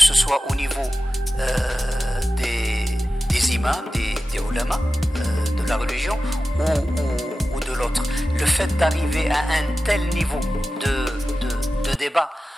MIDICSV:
0, 0, Header, 1, 5, 480
1, 0, Start_track
1, 0, Tempo, 431655
1, 1749, Time_signature, 4, 2, 24, 8
1, 13294, End_track
2, 0, Start_track
2, 0, Title_t, "Synth texture"
2, 0, Program_c, 0, 99
2, 0, Note_on_c, 0, 67, 86
2, 3669, Note_on_c, 0, 72, 89
2, 3681, Note_off_c, 0, 67, 0
2, 13294, Note_off_c, 0, 72, 0
2, 13294, End_track
3, 0, Start_track
3, 0, Title_t, "Ambient pad"
3, 0, Program_c, 1, 92
3, 3669, Note_on_c, 1, 62, 78
3, 3669, Note_on_c, 1, 74, 75
3, 13294, Note_off_c, 1, 62, 0
3, 13294, Note_off_c, 1, 74, 0
3, 13294, End_track
4, 0, Start_track
4, 0, Title_t, "Sub bass"
4, 0, Program_c, 2, 38
4, 0, Note_on_c, 2, 27, 91
4, 294, Note_off_c, 2, 27, 0
4, 550, Note_on_c, 2, 29, 100
4, 1494, Note_off_c, 2, 29, 0
4, 1509, Note_on_c, 2, 27, 102
4, 1973, Note_off_c, 2, 27, 0
4, 1989, Note_on_c, 2, 27, 104
4, 2453, Note_off_c, 2, 27, 0
4, 2470, Note_on_c, 2, 34, 96
4, 3414, Note_off_c, 2, 34, 0
4, 3429, Note_on_c, 2, 27, 104
4, 3653, Note_off_c, 2, 27, 0
4, 3671, Note_on_c, 2, 38, 96
4, 4134, Note_off_c, 2, 38, 0
4, 4390, Note_on_c, 2, 27, 97
4, 5334, Note_off_c, 2, 27, 0
4, 5350, Note_on_c, 2, 38, 102
4, 5814, Note_off_c, 2, 38, 0
4, 5830, Note_on_c, 2, 38, 104
4, 6294, Note_off_c, 2, 38, 0
4, 6309, Note_on_c, 2, 29, 98
4, 7253, Note_off_c, 2, 29, 0
4, 7270, Note_on_c, 2, 38, 100
4, 7494, Note_off_c, 2, 38, 0
4, 7510, Note_on_c, 2, 38, 96
4, 7973, Note_off_c, 2, 38, 0
4, 8230, Note_on_c, 2, 27, 100
4, 9174, Note_off_c, 2, 27, 0
4, 9189, Note_on_c, 2, 38, 100
4, 9653, Note_off_c, 2, 38, 0
4, 9667, Note_on_c, 2, 38, 102
4, 10132, Note_off_c, 2, 38, 0
4, 10150, Note_on_c, 2, 33, 95
4, 11334, Note_off_c, 2, 33, 0
4, 11350, Note_on_c, 2, 27, 91
4, 11814, Note_off_c, 2, 27, 0
4, 12070, Note_on_c, 2, 29, 95
4, 13014, Note_off_c, 2, 29, 0
4, 13028, Note_on_c, 2, 27, 102
4, 13294, Note_off_c, 2, 27, 0
4, 13294, End_track
5, 0, Start_track
5, 0, Title_t, "Drums"
5, 71, Note_on_c, 9, 42, 50
5, 182, Note_off_c, 9, 42, 0
5, 310, Note_on_c, 9, 42, 78
5, 422, Note_off_c, 9, 42, 0
5, 550, Note_on_c, 9, 36, 59
5, 550, Note_on_c, 9, 46, 95
5, 661, Note_off_c, 9, 36, 0
5, 661, Note_off_c, 9, 46, 0
5, 790, Note_on_c, 9, 38, 110
5, 790, Note_on_c, 9, 42, 75
5, 901, Note_off_c, 9, 38, 0
5, 901, Note_off_c, 9, 42, 0
5, 932, Note_on_c, 9, 82, 57
5, 1032, Note_on_c, 9, 42, 54
5, 1043, Note_off_c, 9, 82, 0
5, 1143, Note_off_c, 9, 42, 0
5, 1271, Note_on_c, 9, 42, 80
5, 1382, Note_off_c, 9, 42, 0
5, 1410, Note_on_c, 9, 42, 36
5, 1410, Note_on_c, 9, 82, 87
5, 1521, Note_off_c, 9, 42, 0
5, 1521, Note_off_c, 9, 82, 0
5, 1650, Note_on_c, 9, 42, 62
5, 1750, Note_off_c, 9, 42, 0
5, 1750, Note_on_c, 9, 36, 113
5, 1750, Note_on_c, 9, 42, 80
5, 1861, Note_off_c, 9, 36, 0
5, 1861, Note_off_c, 9, 42, 0
5, 1890, Note_on_c, 9, 38, 36
5, 1989, Note_on_c, 9, 42, 54
5, 1989, Note_on_c, 9, 82, 64
5, 2002, Note_off_c, 9, 38, 0
5, 2101, Note_off_c, 9, 42, 0
5, 2101, Note_off_c, 9, 82, 0
5, 2130, Note_on_c, 9, 42, 38
5, 2229, Note_off_c, 9, 42, 0
5, 2229, Note_on_c, 9, 42, 82
5, 2340, Note_off_c, 9, 42, 0
5, 2469, Note_on_c, 9, 46, 95
5, 2580, Note_off_c, 9, 46, 0
5, 2708, Note_on_c, 9, 38, 118
5, 2708, Note_on_c, 9, 42, 84
5, 2820, Note_off_c, 9, 38, 0
5, 2820, Note_off_c, 9, 42, 0
5, 2948, Note_on_c, 9, 42, 54
5, 3060, Note_off_c, 9, 42, 0
5, 3189, Note_on_c, 9, 42, 81
5, 3300, Note_off_c, 9, 42, 0
5, 3329, Note_on_c, 9, 42, 39
5, 3440, Note_off_c, 9, 42, 0
5, 3569, Note_on_c, 9, 42, 60
5, 3669, Note_off_c, 9, 42, 0
5, 3669, Note_on_c, 9, 42, 82
5, 3670, Note_on_c, 9, 36, 119
5, 3780, Note_off_c, 9, 42, 0
5, 3782, Note_off_c, 9, 36, 0
5, 3810, Note_on_c, 9, 63, 88
5, 3813, Note_on_c, 9, 60, 58
5, 3909, Note_on_c, 9, 42, 54
5, 3919, Note_on_c, 9, 64, 87
5, 3921, Note_off_c, 9, 63, 0
5, 3924, Note_off_c, 9, 60, 0
5, 4021, Note_off_c, 9, 42, 0
5, 4030, Note_off_c, 9, 64, 0
5, 4058, Note_on_c, 9, 60, 72
5, 4149, Note_on_c, 9, 42, 83
5, 4169, Note_off_c, 9, 60, 0
5, 4260, Note_off_c, 9, 42, 0
5, 4294, Note_on_c, 9, 60, 75
5, 4389, Note_on_c, 9, 63, 67
5, 4391, Note_on_c, 9, 36, 65
5, 4391, Note_on_c, 9, 46, 92
5, 4405, Note_off_c, 9, 60, 0
5, 4501, Note_off_c, 9, 63, 0
5, 4502, Note_off_c, 9, 36, 0
5, 4502, Note_off_c, 9, 46, 0
5, 4630, Note_on_c, 9, 38, 122
5, 4630, Note_on_c, 9, 42, 84
5, 4741, Note_off_c, 9, 38, 0
5, 4741, Note_off_c, 9, 42, 0
5, 4771, Note_on_c, 9, 82, 53
5, 4871, Note_on_c, 9, 42, 58
5, 4876, Note_on_c, 9, 60, 62
5, 4883, Note_off_c, 9, 82, 0
5, 4982, Note_off_c, 9, 42, 0
5, 4988, Note_off_c, 9, 60, 0
5, 5013, Note_on_c, 9, 63, 98
5, 5110, Note_on_c, 9, 42, 88
5, 5124, Note_off_c, 9, 63, 0
5, 5222, Note_off_c, 9, 42, 0
5, 5251, Note_on_c, 9, 42, 40
5, 5251, Note_on_c, 9, 82, 80
5, 5362, Note_off_c, 9, 42, 0
5, 5362, Note_off_c, 9, 82, 0
5, 5491, Note_on_c, 9, 42, 64
5, 5590, Note_on_c, 9, 36, 118
5, 5591, Note_off_c, 9, 42, 0
5, 5591, Note_on_c, 9, 42, 81
5, 5701, Note_off_c, 9, 36, 0
5, 5702, Note_off_c, 9, 42, 0
5, 5726, Note_on_c, 9, 60, 53
5, 5726, Note_on_c, 9, 63, 86
5, 5732, Note_on_c, 9, 38, 39
5, 5830, Note_on_c, 9, 64, 83
5, 5831, Note_on_c, 9, 42, 56
5, 5837, Note_off_c, 9, 60, 0
5, 5838, Note_off_c, 9, 63, 0
5, 5843, Note_off_c, 9, 38, 0
5, 5941, Note_off_c, 9, 64, 0
5, 5942, Note_off_c, 9, 42, 0
5, 5973, Note_on_c, 9, 60, 64
5, 6071, Note_on_c, 9, 42, 86
5, 6084, Note_off_c, 9, 60, 0
5, 6182, Note_off_c, 9, 42, 0
5, 6214, Note_on_c, 9, 60, 61
5, 6306, Note_on_c, 9, 63, 67
5, 6311, Note_on_c, 9, 46, 91
5, 6325, Note_off_c, 9, 60, 0
5, 6417, Note_off_c, 9, 63, 0
5, 6422, Note_off_c, 9, 46, 0
5, 6550, Note_on_c, 9, 38, 118
5, 6550, Note_on_c, 9, 42, 85
5, 6662, Note_off_c, 9, 38, 0
5, 6662, Note_off_c, 9, 42, 0
5, 6791, Note_on_c, 9, 42, 59
5, 6902, Note_off_c, 9, 42, 0
5, 6936, Note_on_c, 9, 63, 83
5, 7031, Note_on_c, 9, 42, 85
5, 7047, Note_off_c, 9, 63, 0
5, 7143, Note_off_c, 9, 42, 0
5, 7172, Note_on_c, 9, 42, 39
5, 7283, Note_off_c, 9, 42, 0
5, 7412, Note_on_c, 9, 42, 61
5, 7414, Note_on_c, 9, 64, 90
5, 7510, Note_on_c, 9, 36, 122
5, 7511, Note_off_c, 9, 42, 0
5, 7511, Note_on_c, 9, 42, 80
5, 7525, Note_off_c, 9, 64, 0
5, 7621, Note_off_c, 9, 36, 0
5, 7622, Note_off_c, 9, 42, 0
5, 7649, Note_on_c, 9, 60, 49
5, 7655, Note_on_c, 9, 63, 105
5, 7750, Note_on_c, 9, 42, 55
5, 7751, Note_on_c, 9, 64, 73
5, 7760, Note_off_c, 9, 60, 0
5, 7766, Note_off_c, 9, 63, 0
5, 7862, Note_off_c, 9, 42, 0
5, 7862, Note_off_c, 9, 64, 0
5, 7891, Note_on_c, 9, 60, 64
5, 7991, Note_on_c, 9, 42, 80
5, 8003, Note_off_c, 9, 60, 0
5, 8102, Note_off_c, 9, 42, 0
5, 8131, Note_on_c, 9, 60, 64
5, 8229, Note_on_c, 9, 36, 66
5, 8229, Note_on_c, 9, 46, 93
5, 8231, Note_on_c, 9, 63, 61
5, 8243, Note_off_c, 9, 60, 0
5, 8340, Note_off_c, 9, 46, 0
5, 8341, Note_off_c, 9, 36, 0
5, 8343, Note_off_c, 9, 63, 0
5, 8469, Note_on_c, 9, 38, 127
5, 8469, Note_on_c, 9, 42, 82
5, 8580, Note_off_c, 9, 38, 0
5, 8580, Note_off_c, 9, 42, 0
5, 8609, Note_on_c, 9, 82, 50
5, 8707, Note_on_c, 9, 42, 57
5, 8717, Note_on_c, 9, 60, 60
5, 8720, Note_off_c, 9, 82, 0
5, 8818, Note_off_c, 9, 42, 0
5, 8828, Note_off_c, 9, 60, 0
5, 8853, Note_on_c, 9, 63, 91
5, 8948, Note_on_c, 9, 42, 85
5, 8964, Note_off_c, 9, 63, 0
5, 9059, Note_off_c, 9, 42, 0
5, 9088, Note_on_c, 9, 42, 40
5, 9088, Note_on_c, 9, 82, 78
5, 9199, Note_off_c, 9, 42, 0
5, 9199, Note_off_c, 9, 82, 0
5, 9328, Note_on_c, 9, 42, 65
5, 9428, Note_off_c, 9, 42, 0
5, 9428, Note_on_c, 9, 42, 80
5, 9429, Note_on_c, 9, 36, 119
5, 9539, Note_off_c, 9, 42, 0
5, 9540, Note_off_c, 9, 36, 0
5, 9567, Note_on_c, 9, 63, 99
5, 9568, Note_on_c, 9, 38, 38
5, 9574, Note_on_c, 9, 60, 47
5, 9668, Note_on_c, 9, 42, 53
5, 9676, Note_on_c, 9, 64, 80
5, 9679, Note_off_c, 9, 38, 0
5, 9679, Note_off_c, 9, 63, 0
5, 9685, Note_off_c, 9, 60, 0
5, 9779, Note_off_c, 9, 42, 0
5, 9787, Note_off_c, 9, 64, 0
5, 9814, Note_on_c, 9, 60, 62
5, 9908, Note_on_c, 9, 42, 79
5, 9925, Note_off_c, 9, 60, 0
5, 10019, Note_off_c, 9, 42, 0
5, 10054, Note_on_c, 9, 60, 64
5, 10147, Note_on_c, 9, 46, 88
5, 10147, Note_on_c, 9, 63, 71
5, 10165, Note_off_c, 9, 60, 0
5, 10259, Note_off_c, 9, 46, 0
5, 10259, Note_off_c, 9, 63, 0
5, 10388, Note_on_c, 9, 38, 122
5, 10388, Note_on_c, 9, 42, 80
5, 10499, Note_off_c, 9, 38, 0
5, 10499, Note_off_c, 9, 42, 0
5, 10628, Note_on_c, 9, 42, 55
5, 10739, Note_off_c, 9, 42, 0
5, 10767, Note_on_c, 9, 63, 98
5, 10868, Note_on_c, 9, 42, 78
5, 10878, Note_off_c, 9, 63, 0
5, 10980, Note_off_c, 9, 42, 0
5, 11009, Note_on_c, 9, 42, 38
5, 11120, Note_off_c, 9, 42, 0
5, 11249, Note_on_c, 9, 42, 61
5, 11255, Note_on_c, 9, 64, 77
5, 11350, Note_off_c, 9, 42, 0
5, 11350, Note_on_c, 9, 36, 114
5, 11350, Note_on_c, 9, 42, 75
5, 11366, Note_off_c, 9, 64, 0
5, 11461, Note_off_c, 9, 36, 0
5, 11461, Note_off_c, 9, 42, 0
5, 11492, Note_on_c, 9, 60, 53
5, 11494, Note_on_c, 9, 63, 84
5, 11588, Note_on_c, 9, 64, 69
5, 11589, Note_on_c, 9, 42, 48
5, 11603, Note_off_c, 9, 60, 0
5, 11606, Note_off_c, 9, 63, 0
5, 11700, Note_off_c, 9, 42, 0
5, 11700, Note_off_c, 9, 64, 0
5, 11728, Note_on_c, 9, 60, 65
5, 11829, Note_on_c, 9, 42, 77
5, 11839, Note_off_c, 9, 60, 0
5, 11940, Note_off_c, 9, 42, 0
5, 11969, Note_on_c, 9, 60, 59
5, 12070, Note_on_c, 9, 36, 62
5, 12070, Note_on_c, 9, 46, 88
5, 12076, Note_on_c, 9, 63, 67
5, 12080, Note_off_c, 9, 60, 0
5, 12181, Note_off_c, 9, 36, 0
5, 12181, Note_off_c, 9, 46, 0
5, 12187, Note_off_c, 9, 63, 0
5, 12310, Note_on_c, 9, 38, 119
5, 12310, Note_on_c, 9, 42, 73
5, 12421, Note_off_c, 9, 38, 0
5, 12421, Note_off_c, 9, 42, 0
5, 12451, Note_on_c, 9, 82, 54
5, 12550, Note_on_c, 9, 60, 58
5, 12551, Note_on_c, 9, 42, 50
5, 12562, Note_off_c, 9, 82, 0
5, 12662, Note_off_c, 9, 42, 0
5, 12662, Note_off_c, 9, 60, 0
5, 12692, Note_on_c, 9, 63, 93
5, 12789, Note_on_c, 9, 42, 79
5, 12803, Note_off_c, 9, 63, 0
5, 12901, Note_off_c, 9, 42, 0
5, 12930, Note_on_c, 9, 42, 37
5, 12930, Note_on_c, 9, 82, 81
5, 13041, Note_off_c, 9, 42, 0
5, 13041, Note_off_c, 9, 82, 0
5, 13169, Note_on_c, 9, 42, 59
5, 13280, Note_off_c, 9, 42, 0
5, 13294, End_track
0, 0, End_of_file